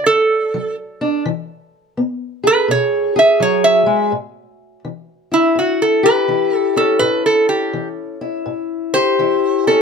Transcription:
Already playing: D3
0.06 A4
0.54 F#3
1.01 D4
1.25 E3
1.97 B3
2.44 G#4 B4
2.68 B2 C#5
3.16 G#4 E5
3.40 F#3 C#5
3.64 E5
3.86 G#3
4.12 A2
4.85 E3
5.32 E4
5.55 A2 F#4
5.82 A4
6.03 G4 B4
6.28 E3 E4
6.55 A4
6.76 C#4 A4
6.99 A2 B4
7.26 A4
7.49 G4
7.73 E3
8.21 E4
8.46 A2
8.94 G4 C5
9.19 E3 E4
9.67 C#4 A4

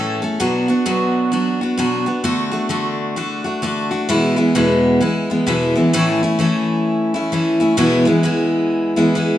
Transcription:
Already playing: A2 E3 A3 C#4 A4
0.22 A3 C#4 A4
0.40 B2 F#3 B3 D4 F#4
0.68 B3 D4 F#4
0.86 B2 F#3 B3 D4 F#4
1.32 F#3 B3 D4 F#4
1.61 B3 D4 F#4
1.78 B2 F#3 B3 D4 F#4
2.06 B3 D4 F#4
2.24 D3 A3 D4 F#4
2.51 A3 D4 F#4
2.69 D3 A3 D4 F#4
3.16 D3 A3 D4 F#4
3.44 A3 D4 F#4
3.62 D3 A3 D4 F#4
3.91 A3 D4 F#4
4.09 E2 B2 E3 G#3 B3 E4
4.36 E3 G#3 B3 E4
4.55 E2 B2 E3 G#3 B3 E4
5.00 E3 G#3 B3 E4
5.30 E3 G#3 B3 E4
5.46 E2 B2 E3 G#3 B3 E4
5.75 E3 G#3 B3 E4
5.93 A2 E3 A3 C#4 E4
6.23 A3 C#4 E4
6.39 E3 A3 C#4 E4
7.14 A3 C#4 E4
7.32 E3 A3 C#4 E4
7.60 A3 C#4 E4
7.77 E2 B2 E3 G#3 B3 E4
8.05 E3 G#3 B3 E4
8.23 E3 G#3 B3 E4
8.96 E3 G#3 B3 E4
9.15 E3 G#3 B3 E4

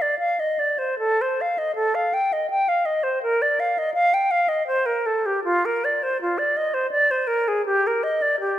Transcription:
0.02 D5
0.19 F5
0.40 D#5
0.59 D5
0.79 C5
0.99 A4
1.22 C5
1.41 F5
1.58 D#5
1.75 A4
1.95 F5
2.14 G5
2.33 D#5
2.50 G5
2.68 F5
2.86 D#5
3.03 C5
3.23 A#4
3.42 D5
3.60 F5
3.78 D#5
3.94 F5
4.14 G5
4.31 F5
4.49 D#5
4.67 C5
4.86 A#4
5.06 A4
5.26 G4
5.44 F4
5.65 A#4
5.85 D5
6.03 C5
6.21 F4
6.38 D5
6.57 D#5
6.74 C5
6.91 D5
7.11 C5
7.27 A#4
7.48 G#4
7.66 G4
7.87 A#4
8.03 D#5
8.22 D5
8.40 G4

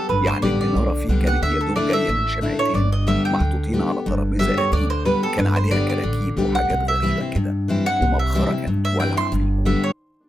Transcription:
0.09 G1 G2 B4
0.27 C5
0.42 A1 D3 G3 B3 G4 D5
0.61 D5
0.76 B1 D3
1.09 C2 D3 G3 B3 G4
1.27 B3 G4 F#5
1.42 D2 D3 E5
1.61 A4
1.76 D3 A3 D4 E4 D5
1.93 E5
2.08 A1 A2
2.41 D3 A3 D4 E4
2.59 D4 E4 C#5
2.74 G1 G2 D5
2.92 D#5
3.07 D3 G3 B3 G4 E5
3.25 G5
3.40 D2 D3
3.73 D3 G3 B3 G4
3.91 B3 G4
4.06 G1 G2
4.39 D3 G3 B3 G4 E5
4.57 B3 G4 C#5
4.72 D2 D3 D5
4.90 C5
5.05 D3 G3 B3 G4 B4
5.23 B3 G4 A4
5.38 G1 G2 B4
5.56 C5
5.71 D3 G3 B3 G4 D5
5.90 D5
6.03 A1 D3
6.36 B1 D3 G3 B3 G4
6.54 B3 G4 F#5
6.70 C2 C3
6.88 E5
7.02 E3 G3 C4 E4
7.20 C4 E4
7.35 G2
7.68 E3 G3 C4 E4
7.86 E4 F#5
8.01 C2 C3
8.19 E5
8.34 E3 G3 C4 E4
8.52 C4 E4
8.67 G2
8.85 E5
8.99 E3 G3 C4 E4 G5
9.17 C4 E4 C6
9.32 G1 G2
9.65 D3 G3 B3 G4 E5
9.84 C#5

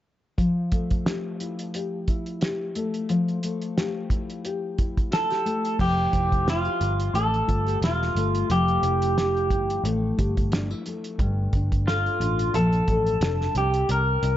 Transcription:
0.38 F3, kick, closed hi-hat
0.72 A3, kick, closed hi-hat
0.91 kick, closed hi-hat
1.06 G4, snare, closed hi-hat
1.40 E4, closed hi-hat
1.59 closed hi-hat
1.74 G4, closed hi-hat
2.08 E4, kick, closed hi-hat
2.26 closed hi-hat
2.41 G4, snare, closed hi-hat
2.75 A3, closed hi-hat
2.94 closed hi-hat
3.09 F3, closed hi-hat
3.28 closed hi-hat
3.43 A3, closed hi-hat
3.62 closed hi-hat
3.77 G4, snare, closed hi-hat
4.10 E4, kick, closed hi-hat
4.30 closed hi-hat
4.45 G4, closed hi-hat
4.78 E4, kick, closed hi-hat
4.97 kick, closed hi-hat
5.11 F4 A4, snare, closed hi-hat
5.30 G4, snare, closed hi-hat
5.45 A3, closed hi-hat
5.65 closed hi-hat
5.79 F1 F3 G4, kick, crash
6.13 F1 E4, kick, closed hi-hat
6.32 kick, closed hi-hat
6.47 F4, snare, closed hi-hat
6.65 G4
6.81 G1, closed hi-hat
7.00 closed hi-hat
7.14 A1 A3 A4, closed hi-hat
7.34 closed hi-hat
7.47 G1 F4, kick, closed hi-hat
7.66 G4, closed hi-hat
7.82 E1 F4, snare, closed hi-hat
8.02 snare
8.15 G1 A3, closed hi-hat
8.35 closed hi-hat
8.50 F1 F3 G4, closed hi-hat
8.68 closed hi-hat
8.83 F1 E4, closed hi-hat
9.02 closed hi-hat
9.17 G4, snare, closed hi-hat
9.37 closed hi-hat
9.50 G1 E4, kick, closed hi-hat
9.70 closed hi-hat
9.84 A1 A3, closed hi-hat
10.17 G1 G4, kick, closed hi-hat
10.37 kick, closed hi-hat
10.52 D4, snare, closed hi-hat
10.70 E4
10.86 A3, closed hi-hat
11.04 closed hi-hat
11.19 G1 G2, kick, closed hi-hat
11.53 G1 D4, kick, closed hi-hat
11.72 kick, closed hi-hat
11.87 F4 A4, snare, closed hi-hat
12.06 closed hi-hat
12.20 A1 D4, closed hi-hat
12.39 closed hi-hat
12.54 A#1 F3 A4, closed hi-hat
12.73 closed hi-hat
12.88 A1 A4, kick, closed hi-hat
13.06 closed hi-hat
13.21 F1 D4, snare, closed hi-hat
13.41 snare
13.55 C2 C3 G4, closed hi-hat
13.74 closed hi-hat
13.89 C2 C3 A#4, closed hi-hat
14.23 C2 E4, closed hi-hat

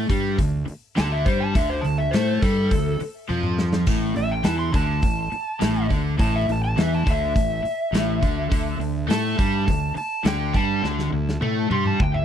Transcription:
0.09 G2 G3, kick, open hi-hat
0.37 D2 D3, kick, open hi-hat
0.66 muted overdriven electric guitar stroke, muted fingered electric bass stroke, open hi-hat
0.96 D2 D3 A5, snare, open hi-hat
1.12 E5
1.25 G2 G3 C5, kick, open hi-hat
1.40 A5
1.55 D2 D3 E5, kick, open hi-hat
1.70 C5
1.81 D2 D3 A5, open hi-hat
1.98 E5
2.11 A2 A3 C5, snare, open hi-hat
2.42 G2 G3 A4, kick, open hi-hat
2.71 D2 D3, kick, open hi-hat
3.00 muted fingered electric bass stroke, muted overdriven electric guitar stroke, open hi-hat
3.29 F2 F3, high tom
3.43 mid tom
3.59 snare
3.73 snare
3.87 A1 A2, kick, open hi-hat, splash
4.16 A1 A2 E5, open hi-hat
4.31 G5
4.43 E2 E3 A5, snare, open hi-hat
4.59 C6
4.72 D2 D3 A5, kick, open hi-hat
5.02 A1 A2, kick, open hi-hat
5.32 muted overdriven electric guitar stroke, muted fingered electric bass stroke, open hi-hat
5.60 A1 A2, snare, open hi-hat
5.89 D2 D3, kick, open hi-hat
6.18 A1 A2 A5, kick, open hi-hat
6.36 E5
6.48 A1 A2 A5, open hi-hat
6.65 A5
6.77 E2 E3 E5, snare, open hi-hat
6.94 A5
7.05 D2 D3, kick, open hi-hat
7.10 E5
7.35 A1 A2, kick, open hi-hat
7.63 muted overdriven electric guitar stroke, muted fingered electric bass stroke, open hi-hat
7.93 A1 A2, snare, open hi-hat
8.22 D2 D3, kick, open hi-hat
8.50 D2 D3, kick, open hi-hat
8.79 D2 D3, open hi-hat
9.08 A2 A3 A5, snare, open hi-hat
9.38 G2 G3, kick, open hi-hat
9.65 D2 D3, kick, open hi-hat
9.95 A5, muted overdriven electric guitar stroke, muted fingered electric bass stroke, open hi-hat
10.24 D2 D3 G5, snare, open hi-hat
10.54 G2 G3 A5, kick, open hi-hat
10.82 D2 D3, snare
10.99 snare
11.13 D2 D3
11.29 snare
11.41 A2 A3, high tom
11.71 G2 G3 C6, high tom
11.85 A5, mid tom
12.00 D2 D3 G5, kick
12.14 E5, mid tom

